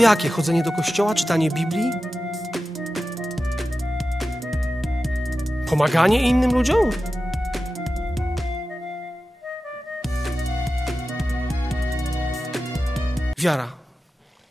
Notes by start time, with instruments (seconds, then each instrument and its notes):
0.03 grand piano F3, flute D#5, closed hi-hat
0.16 closed hi-hat
0.25 grand piano F#3, snare, clap, closed hi-hat
0.32 flute F5, closed hi-hat
0.39 closed hi-hat
0.46 flute F#5, closed hi-hat
0.67 closed hi-hat
0.78 closed hi-hat
0.88 grand piano F3, snare, clap, closed hi-hat
0.99 closed hi-hat
1.09 grand piano D#4, flute F5, closed hi-hat
1.20 closed hi-hat
1.29 grand piano F3, closed hi-hat
1.50 grand piano F4, flute F#5, closed hi-hat
1.71 grand piano F3, flute F5, closed hi-hat
1.82 closed hi-hat
1.92 grand piano F#3, closed hi-hat
2.02 flute D#5, closed hi-hat
2.13 flute F5, closed hi-hat
2.34 open hi-hat
2.45 closed hi-hat
2.54 grand piano F3, snare, clap, closed hi-hat
2.66 closed hi-hat
2.75 grand piano D#4, flute D#5, closed hi-hat
2.86 closed hi-hat
2.96 grand piano F3, flute D5, snare, clap, closed hi-hat
3.02 closed hi-hat
3.07 closed hi-hat
3.12 closed hi-hat
3.17 grand piano F4, flute D#5, closed hi-hat
3.24 closed hi-hat
3.31 closed hi-hat
3.38 808-style bass B1, grand piano B2, flute D5, kick, closed hi-hat
3.45 closed hi-hat
3.52 closed hi-hat
3.59 grand piano D#3, snare, clap, closed hi-hat
3.66 closed hi-hat
3.70 flute D#5, closed hi-hat
3.79 flute F5, closed hi-hat
4.00 808-style bass B1, kick, closed hi-hat
4.12 closed hi-hat
4.21 grand piano B2, snare, clap, closed hi-hat
4.32 closed hi-hat
4.41 grand piano B3, flute D#5, closed hi-hat
4.53 808-style bass B1, kick, closed hi-hat
4.63 grand piano B2, closed hi-hat
4.84 808-style bass B1, grand piano D#4, flute F5, kick, closed hi-hat
5.04 808-style bass B1, grand piano B2, flute D#5, kick, closed hi-hat
5.16 closed hi-hat
5.25 grand piano D#3, closed hi-hat
5.32 closed hi-hat
5.37 flute D5, closed hi-hat
5.46 flute D#5, closed hi-hat
5.67 open hi-hat
5.78 closed hi-hat
5.88 grand piano B2, snare, clap, closed hi-hat
5.99 closed hi-hat
6.09 808-style bass B1, grand piano B3, flute D5, kick, closed hi-hat
6.20 closed hi-hat
6.29 808-style bass B1, grand piano B2, kick, closed hi-hat
6.50 808-style bass B1, grand piano D#4, flute D#5, kick, closed hi-hat
6.70 808-style bass D#1, grand piano F3, flute D#5, kick, closed hi-hat
6.82 closed hi-hat
6.92 grand piano F#3, snare, clap, closed hi-hat
6.99 flute F5, closed hi-hat
7.03 808-style bass D1, closed hi-hat
7.13 flute F#5, closed hi-hat
7.34 808-style bass D#1, kick, closed hi-hat
7.45 closed hi-hat
7.54 808-style bass F#1, grand piano F3, snare, clap, closed hi-hat
7.66 closed hi-hat
7.75 grand piano D#4, flute F5, closed hi-hat
7.86 808-style bass D#1, kick, closed hi-hat
7.96 grand piano F3, closed hi-hat
8.07 808-style bass D#2
8.17 808-style bass D#2, grand piano F4, flute F#5, kick, closed hi-hat
8.38 flute F5, kick, snare
8.69 flute D#5
8.79 flute F5
9.42 flute D#5
9.63 flute D5
9.84 flute D#5
10.04 808-style bass B1, grand piano B2, string section D#3 B3 F#4, flute D5, violin section F#5, kick, closed hi-hat, crash
10.15 closed hi-hat
10.25 grand piano D#3, snare, clap, closed hi-hat
10.32 closed hi-hat
10.36 flute D#5, closed hi-hat
10.46 flute F5, closed hi-hat
10.67 808-style bass B1, kick, closed hi-hat
10.78 closed hi-hat
10.88 grand piano B2, snare, clap, closed hi-hat
10.99 closed hi-hat
11.08 grand piano B3, flute D#5, closed hi-hat
11.20 808-style bass B1, kick, closed hi-hat
11.29 grand piano B2, closed hi-hat
11.50 808-style bass B1, grand piano D#4, flute F5, violin section G#5, kick, closed hi-hat
11.71 808-style bass B1, grand piano B2, flute D#5, violin section F#5, kick, closed hi-hat
11.82 closed hi-hat
11.92 grand piano D#3, closed hi-hat
11.99 closed hi-hat
12.03 flute D5, closed hi-hat
12.13 flute D#5, closed hi-hat
12.34 open hi-hat
12.45 closed hi-hat
12.55 grand piano B2, violin section F5, snare, clap, closed hi-hat
12.66 closed hi-hat
12.75 808-style bass B1, grand piano B3, flute D5, kick, closed hi-hat
12.86 closed hi-hat
12.96 808-style bass B1, grand piano B2, violin section D#5, kick, closed hi-hat
13.17 808-style bass B1, grand piano D#4, flute D#5, violin section F#5, kick, closed hi-hat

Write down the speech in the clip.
jakie? Chodzenie do kościoła, czytanie Biblii? Pomaganie innym ludziom? Wiara.